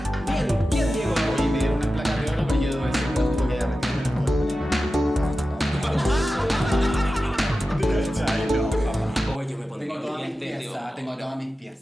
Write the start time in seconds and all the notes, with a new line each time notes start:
Already playing: D3 G3 B3 G4
0.05 G1 A5, closed hi-hat
0.27 G1 G5, closed hi-hat, high tom
0.38 mid tom
0.49 G1 D5, closed hi-hat, mid tom
0.61 floor tom
0.72 A1 C#3 E3 A3 C#4 E4 A4, kick, closed hi-hat, crash
0.94 closed hi-hat
1.05 A1
1.16 A1, snare, closed hi-hat
1.27 E4 A4
1.38 A1 C#4 E4 A4, closed hi-hat
1.60 A1, kick, closed hi-hat
1.83 A1, closed hi-hat
2.05 A1, snare, closed hi-hat
2.16 mid tom
2.27 A1, closed hi-hat
2.39 mid tom
2.50 B1 F#3 B3 C#4 D#4 B4, kick, closed hi-hat
2.72 closed hi-hat
2.83 B1
2.94 B1, snare, closed hi-hat
3.05 D#4 B4
3.16 B1 C#4 D#4 B4, kick, closed hi-hat
3.38 B1, kick, closed hi-hat
3.61 B1, closed hi-hat
3.83 B1, snare, closed hi-hat
3.94 mid tom
4.05 B1, closed hi-hat
4.16 mid tom
4.27 D2 D3 F#3 A3 D4 F#4 A4, kick, closed hi-hat
4.50 closed hi-hat
4.61 D2
4.72 D2, snare, closed hi-hat
4.83 F#4 A4
4.94 D2 D4 F#4 A4, closed hi-hat
5.16 D2, kick, closed hi-hat
5.38 D2, closed hi-hat
5.61 D2, snare, closed hi-hat
5.72 mid tom
5.83 D2, closed hi-hat
5.94 mid tom
6.05 G1 G3 B3 E4 G4, kick, closed hi-hat
6.28 closed hi-hat
6.38 G1
6.50 G1, snare, closed hi-hat
6.61 E4 G4, mid tom
6.72 G1 B3 E4 G4, kick, closed hi-hat
6.94 G1, kick, closed hi-hat
7.16 G1, closed hi-hat
7.38 G1, snare, closed hi-hat
7.50 mid tom
7.61 G1, closed hi-hat
7.72 mid tom
7.83 A1 C#3 E3 A3 C#4 E4 A4, kick, closed hi-hat
8.05 closed hi-hat
8.16 A1
8.27 A1, snare, closed hi-hat
8.38 E4 A4
8.49 A1 C#4 E4 A4, closed hi-hat
8.72 A1, kick, closed hi-hat
8.94 A1, closed hi-hat
9.16 A1, snare, closed hi-hat
9.27 mid tom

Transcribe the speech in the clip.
Bien, bien, Diego. Oye, me dieron unas placas de oro, pero yo debo decir que los tuve que derretir y me los tuve que poner en un diente que me faltaba. ¿Te cachai? No, papá. Oye, me pondría Tengo todas mis piezas, tengo todas mis piezas.